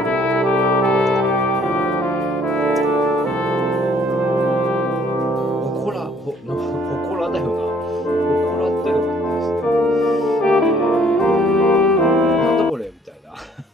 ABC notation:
X:1
M:4/4
L:1/16
Q:1/4=76
K:F
V:1 name="Trumpet"
E2 G2 A2 G2 G2 F2 E2 D2 | A2 z2 G8 z4 | c2 c2 c2 c2 c2 c2 c2 c2 | d2 d2 d2 d2 c2 c2 c2 c2 |]
V:2 name="French horn"
G,8 F,6 z2 | F,4 F,4 E,6 z2 | F4 A4 A4 A4 | B3 A G E F2 G4 E4 |]
V:3 name="Flugelhorn"
A4 G4 F2 z2 A4 | c12- c2 z2 | D4 C4 D2 C2 D2 C2 | B,4 A,4 G,4 C2 B,2 |]
V:4 name="Euphonium"
C,8 A,,2 z2 B,,4 | C,4 C,4 C,6 z2 | A,2 A,2 A,2 A,2 A,2 A,2 A,2 A,2 | B,2 B,2 B,2 B,2 B,2 B,2 B,2 B,2 |]
V:5 name="Tuba" clef=bass
C,,8 D,,8 | C,,12- C,,2 z2 | F,,4 F,,4 F,,4 F,,4 | D,,4 D,,4 E,,4 E,,4 |]